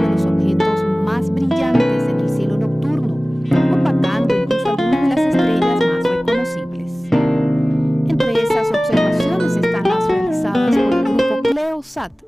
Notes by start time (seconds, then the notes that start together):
Already playing: F#2 E3 A3 C#4 F#4
0.60 A4
1.51 E4
1.74 B2 D#3 A3 C#4
1.80 B4
3.51 C#3 F3 C4
3.56 D#4
4.04 C#5
4.30 B4
4.51 C5
4.65 G#4
4.79 F4
4.93 C#4
5.17 D#4
5.33 F3 C4 D#4
5.39 F4
5.62 G#4
5.81 A#4
6.05 B4
6.28 C5
7.12 C3 D#3 A#3 D4
8.20 C5
8.35 A#4
8.50 A4
8.74 D5
8.92 B2 F3 A3 D#4
8.97 D#5
9.20 C#5
9.40 B4
9.63 A#4
9.85 A4
10.09 F#4
10.30 D#4
10.55 B3
10.68 A#3
10.73 C#4 G#4
10.79 C5
10.92 F4
11.05 G#4
11.19 C5
11.45 A#4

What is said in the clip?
de los objetos más brillantes en el cielo nocturno, opacando incluso algunas de las estrellas más reconocibles. Entre esas observaciones están las realizadas por el grupo CleoSat,